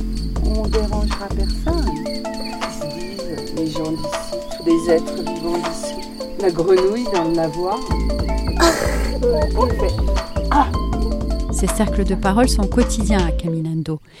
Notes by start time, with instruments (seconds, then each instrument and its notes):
Already playing: 808-style bass F1, tine electric piano A3 C4 D4 F4 A4
0.17 808-style bass A1, closed hi-hat
0.27 808-style bass F1
0.36 808-style bass F1, kick, closed hi-hat
0.45 closed hi-hat
0.55 closed hi-hat
0.64 808-style bass F1, kick, closed hi-hat
0.74 clap, closed hi-hat
0.79 closed hi-hat
0.83 closed hi-hat
0.88 closed hi-hat
0.93 808-style bass F1, kick, open hi-hat
1.02 closed hi-hat
1.11 clap, closed hi-hat
1.21 closed hi-hat
1.30 808-style bass F1, kick, closed hi-hat
1.40 closed hi-hat
1.49 closed hi-hat
1.68 808-style bass A1, kick, closed hi-hat
1.73 closed hi-hat
1.78 closed hi-hat
1.82 tine electric piano A3 B3, closed hi-hat
1.87 tine electric piano C4 E4 A4, synth pluck A5, closed hi-hat
1.96 closed hi-hat
2.06 synth pluck D5, closed hi-hat
2.15 closed hi-hat
2.25 synth pluck E5, synth bell A5, closed hi-hat
2.34 closed hi-hat
2.53 synth pluck F5, closed hi-hat
2.62 synth pluck E5, clap, closed hi-hat
2.72 closed hi-hat
2.81 synth pluck D5, closed hi-hat
2.91 closed hi-hat
3.00 closed hi-hat
3.19 synth pluck C5, closed hi-hat
3.38 synth pluck A4, closed hi-hat
3.47 closed hi-hat
3.57 synth pluck B4, closed hi-hat
3.66 closed hi-hat
3.75 synth pluck C5, synth bell B5, closed hi-hat
3.85 closed hi-hat
4.04 synth pluck D5, closed hi-hat
4.13 synth pluck E5, clap, closed hi-hat
4.23 closed hi-hat
4.32 synth pluck D5, closed hi-hat
4.42 closed hi-hat
4.51 synth pluck E5, closed hi-hat
4.69 tine electric piano A3 B3 C4 E4 A4, synth bell C6, closed hi-hat
4.87 tine electric piano A3 C4 D4 F4 A4, synth pluck F5, closed hi-hat
4.98 closed hi-hat
5.07 synth pluck D5, closed hi-hat
5.17 closed hi-hat
5.26 synth pluck E5, synth bell A5, closed hi-hat
5.36 closed hi-hat
5.55 synth pluck F5, closed hi-hat
5.64 synth pluck E5, clap, closed hi-hat
5.74 closed hi-hat
5.83 synth pluck D5, closed hi-hat
5.93 closed hi-hat
6.02 closed hi-hat
6.20 synth pluck C5, closed hi-hat
6.40 synth pluck A4, closed hi-hat
6.49 closed hi-hat
6.59 synth pluck B4, closed hi-hat
6.68 closed hi-hat
6.77 synth pluck C5, synth bell B5, clap, closed hi-hat
6.82 closed hi-hat
6.87 closed hi-hat
6.92 closed hi-hat
6.96 open hi-hat
7.06 synth pluck D5, closed hi-hat
7.15 synth bell A5, clap, closed hi-hat
7.25 synth pluck C5, closed hi-hat
7.34 closed hi-hat
7.43 synth pluck B4, closed hi-hat
7.53 closed hi-hat
7.72 synth pluck A4, synth bell C6, closed hi-hat
7.77 closed hi-hat
7.81 closed hi-hat
7.86 tine electric piano A3 B3, closed hi-hat
7.91 808-style bass A1, tine electric piano C4 E4 A4, synth pluck A5, kick, closed hi-hat
8.00 closed hi-hat
8.09 synth pluck D5, closed hi-hat
8.19 808-style bass A1, kick, closed hi-hat
8.29 synth pluck E5, synth bell A5, closed hi-hat
8.38 closed hi-hat
8.47 808-style bass A1, kick
8.56 synth pluck F5, closed hi-hat
8.66 synth pluck E5, clap, closed hi-hat
8.76 closed hi-hat
8.85 808-style bass A1, synth pluck D5, kick, closed hi-hat
8.94 closed hi-hat
9.04 closed hi-hat
9.22 synth pluck C5, closed hi-hat
9.41 808-style bass A1, synth pluck A4, kick, closed hi-hat
9.51 closed hi-hat
9.61 808-style bass E2, synth pluck B4, closed hi-hat
9.70 808-style bass A1, kick, closed hi-hat
9.79 synth pluck C5, synth bell B5, closed hi-hat
9.89 808-style bass A2, closed hi-hat
9.98 808-style bass G#1, kick
10.07 synth pluck D5, closed hi-hat
10.17 synth pluck E5, clap, closed hi-hat
10.27 closed hi-hat
10.36 808-style bass A1, synth pluck D5, kick, closed hi-hat
10.45 closed hi-hat
10.55 synth pluck E5, closed hi-hat
10.64 808-style bass E2
10.73 808-style bass A1, tine electric piano A3 B3 C4 E4 A4, synth bell C6, kick, closed hi-hat
10.91 808-style bass F1, tine electric piano A3 C4 D4 F4 A4, synth pluck F5, kick, closed hi-hat
11.02 closed hi-hat
11.11 synth pluck D5, closed hi-hat
11.21 808-style bass F1, kick, closed hi-hat
11.30 synth pluck E5, closed hi-hat
11.40 closed hi-hat
11.49 808-style bass F1, kick
11.58 synth pluck F5, closed hi-hat
11.68 synth pluck E5, clap, closed hi-hat
11.77 closed hi-hat
11.87 808-style bass F1, synth pluck D5, kick, closed hi-hat
11.96 closed hi-hat
12.06 closed hi-hat
12.24 808-style bass A1, synth pluck C5, closed hi-hat
12.34 808-style bass F1
12.43 808-style bass F1, synth pluck A4, kick, closed hi-hat
12.53 closed hi-hat
12.63 synth pluck B4, closed hi-hat
12.72 808-style bass F1, kick, closed hi-hat
12.81 synth pluck C5, clap, closed hi-hat
12.86 closed hi-hat
12.91 closed hi-hat
12.96 closed hi-hat
13.00 808-style bass F1, kick, open hi-hat
13.09 synth pluck D5, closed hi-hat
13.19 kick, snare
13.28 synth pluck C5
13.47 synth pluck B4